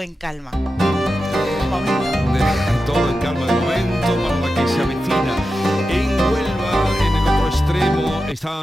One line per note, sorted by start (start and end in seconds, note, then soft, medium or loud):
0.53 0.95 C2 medium
0.53 1.04 C3 medium
0.53 0.65 G4 medium
0.66 0.92 G4 medium
0.79 0.92 D#3 medium
0.79 0.93 G3 medium
0.79 0.89 D4 medium
0.79 0.93 D4 medium
0.79 0.89 G4 medium
0.79 0.91 G4 loud
0.79 1.17 C5 medium
0.79 0.89 D#5 medium
0.79 0.92 F5 medium
0.79 0.89 C6 loud
0.92 1.06 D4 medium
0.92 1.05 G4 medium
0.92 1.19 G4 medium
0.92 1.08 D5 medium
1.06 1.49 G1 medium
1.06 1.57 G2 medium
1.06 1.44 C4 medium
1.06 1.20 D#5 medium
1.20 1.32 G4 medium
1.20 1.35 D5 medium
1.32 1.58 D#3 medium
1.32 1.59 G3 medium
1.32 1.42 D4 medium
1.32 1.59 D4 medium
1.32 1.59 G4 medium
1.32 1.42 G4 loud
1.32 1.59 G4 medium
1.32 1.48 C5 medium
1.32 1.43 D#5 loud
1.32 1.43 C6 loud
1.47 1.62 A#4 medium
1.47 1.84 C5 medium
1.60 2.03 C2 medium
1.60 2.11 C3 medium
1.60 1.72 G4 medium
1.60 1.75 C5 medium
1.73 1.99 G4 medium
1.73 1.88 D#5 medium
1.86 1.99 D#3 medium
1.86 2.00 G3 medium
1.86 2.12 C4 medium
1.86 1.96 D4 medium
1.86 2.00 D4 loud
1.86 1.96 G4 medium
1.86 1.98 G4 loud
1.86 1.96 D#5 loud
1.86 1.99 G5 medium
1.86 1.96 C6 loud
2.00 2.14 D4 soft
2.00 2.13 G4 medium
2.00 2.25 G4 medium
2.00 2.15 F5 loud
2.13 2.37 D2 medium
2.13 2.65 G2 medium
2.13 2.51 C4 medium
2.13 2.27 D#5 medium
2.27 2.39 G4 medium
2.27 2.42 G4 soft
2.40 2.63 C2 medium
2.40 2.53 D#3 medium
2.40 2.53 G3 loud
2.40 2.50 D4 loud
2.40 2.54 D4 medium
2.40 2.68 G4 medium
2.40 2.50 G4 loud
2.40 2.52 G4 medium
2.40 2.54 C5 medium
2.40 2.50 D#5 loud
2.40 2.50 C6 loud
2.53 2.68 C4 medium
2.53 2.68 D4 soft
2.53 2.66 G4 medium
2.53 2.70 D#5 loud
2.67 3.10 A#1 medium
2.67 3.18 A#2 medium
2.67 3.05 F4 medium
2.67 2.95 D5 medium
2.81 3.07 A#4 medium
2.93 3.07 F3 medium
2.93 3.03 A#3 medium
2.93 3.07 A#3 medium
2.93 3.08 D4 medium
2.93 3.04 F4 medium
2.93 3.06 F4 medium
2.93 3.32 C5 medium
2.93 3.04 D5 medium
2.93 3.04 A#5 loud
3.07 3.21 D4 soft
3.07 3.20 F4 medium
3.07 3.46 A#4 medium
3.21 3.72 F2 loud
3.21 3.64 F2 medium
3.21 3.65 D4 medium
3.36 3.73 F4 medium
3.36 3.51 C5 medium
3.47 3.61 F3 medium
3.47 3.57 A#3 medium
3.47 3.61 A#3 medium
3.47 3.62 D4 medium
3.47 3.57 F4 medium
3.47 3.60 F4 loud
3.47 3.86 A#4 medium
3.47 3.58 D5 loud
3.47 3.62 D5 medium
3.47 3.58 A#5 loud
3.61 3.75 D4 soft
3.61 3.74 F4 medium
3.61 4.00 C5 medium
3.61 3.77 E5 medium
3.75 4.18 A#1 medium
3.75 4.26 A#2 medium
3.75 4.13 F4 medium
3.75 3.89 F5 medium
3.89 4.15 A#4 medium
3.89 4.04 D#5 medium
4.01 4.15 F3 medium
4.01 4.11 A#3 loud
4.01 4.15 A#3 medium
4.01 4.29 D4 medium
4.01 4.16 D4 medium
4.01 4.12 F4 loud
4.01 4.14 F4 medium
4.01 4.15 D5 medium
4.01 4.12 D5 loud
4.01 4.12 A#5 loud
4.15 4.30 D4 soft
4.15 4.28 F4 medium
4.15 4.54 A#4 medium
4.15 4.31 C5 medium
4.29 4.80 F2 medium
4.29 4.72 F2 medium
4.29 5.13 D4 medium
4.29 4.42 D5 medium
4.43 4.58 C5 medium
4.43 4.81 C5 medium
4.55 4.81 F3 medium
4.55 4.65 A#3 medium
4.55 4.82 A#3 medium
4.55 4.82 D4 medium
4.55 4.65 F4 medium
4.55 4.82 F4 medium
4.55 4.71 A#4 medium
4.55 4.83 A#4 medium
4.55 4.66 D5 loud
4.55 4.66 A#5 medium
4.70 4.83 F4 medium
4.70 4.85 G#4 medium
4.83 5.26 C2 medium
4.83 5.34 C3 medium
4.83 5.24 G4 medium
4.83 4.99 G4 medium
4.97 5.13 D#4 medium
5.09 5.23 D#3 medium
5.09 5.23 G3 medium
5.09 5.19 D4 medium
5.09 5.24 D4 medium
5.09 5.19 G4 loud
5.09 5.22 G4 medium
5.09 5.48 C5 medium
5.09 5.20 D#5 medium
5.09 5.20 C6 loud
5.23 5.37 D4 medium
5.23 5.39 F4 loud
5.23 5.36 G4 medium
5.23 5.51 G4 medium
5.37 5.88 G2 loud
5.37 5.80 G2 medium
5.37 5.75 C4 medium
5.37 5.51 D#4 medium
5.51 5.64 G4 medium
5.51 5.66 G4 medium
5.63 5.77 D#3 medium
5.63 5.77 G3 medium
5.63 5.73 D4 medium
5.63 5.77 D4 medium
5.63 5.91 G4 medium
5.63 5.74 G4 medium
5.63 5.76 G4 loud
5.63 5.81 C5 medium
5.63 5.74 D#5 loud
5.63 5.74 C6 loud
5.77 5.92 D4 soft
5.77 5.90 G4 medium
5.77 6.16 C5 medium
5.77 5.91 D#5 medium
5.91 6.34 C2 medium
5.91 6.42 C3 medium
5.91 6.05 G4 medium
5.91 6.04 D#5 medium
6.05 6.32 G4 medium
6.05 6.20 D5 medium
6.18 6.31 D#3 medium
6.18 6.31 G3 medium
6.18 6.27 D4 medium
6.18 6.32 D4 loud
6.18 6.27 G4 medium
6.18 6.30 G4 loud
6.18 6.56 C5 medium
6.18 6.32 C5 medium
6.18 6.28 D#5 loud
6.18 6.28 C6 loud
6.31 6.46 D4 medium
6.31 6.44 G4 medium
6.31 6.59 G4 medium
6.31 6.47 A#4 medium
6.45 6.69 A#1 medium
6.45 6.97 G2 medium
6.45 6.83 C4 medium
6.45 6.60 C5 medium
6.59 6.73 G4 medium
6.59 6.74 D#5 medium
6.71 6.95 G#1 medium
6.71 6.85 D#3 medium
6.71 6.85 G3 loud
6.71 6.81 D4 medium
6.71 6.86 D4 medium
6.71 6.82 G4 medium
6.71 7.13 G4 medium
6.71 6.84 G4 medium
6.71 6.82 D#5 loud
6.71 6.88 G5 medium
6.71 6.82 C6 loud
6.85 7.00 D4 soft
6.85 6.98 G4 medium
6.85 7.00 C5 medium
6.85 7.02 C6 loud
6.99 7.42 G1 medium
6.99 7.51 G2 medium
6.99 7.39 D4 medium
6.99 7.81 B5 loud
7.13 7.26 G4 medium
7.26 7.39 D3 medium
7.26 7.40 G3 medium
7.26 7.35 B3 loud
7.26 7.40 B3 medium
7.26 7.53 G4 medium
7.26 7.36 G4 medium
7.26 7.38 G4 medium
7.26 7.36 D5 loud
7.26 7.36 G5 loud
7.39 7.54 B3 medium
7.39 7.80 D4 medium
7.39 7.53 G4 medium
7.53 7.96 D2 medium
7.53 7.78 D3 medium
7.53 7.67 G4 medium
7.67 7.93 G4 medium
7.79 7.93 D3 medium
7.79 7.93 G3 medium
7.79 7.90 B3 medium
7.79 7.94 B3 loud
7.79 8.32 D4 medium
7.79 7.90 G4 medium
7.79 7.92 G4 medium
7.79 7.90 D5 medium
7.79 7.90 G5 loud
7.94 8.08 B3 soft
7.94 8.07 G4 medium
8.07 8.32 G1 medium
8.07 8.32 G2 medium
8.07 8.20 G4 medium
8.07 8.23 D5 medium
8.20 8.32 G4 medium
8.20 8.32 D#5 medium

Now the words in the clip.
en calma. De momento. todo en calma de momento para la que se avecina. En Huelva, en el otro extremo, está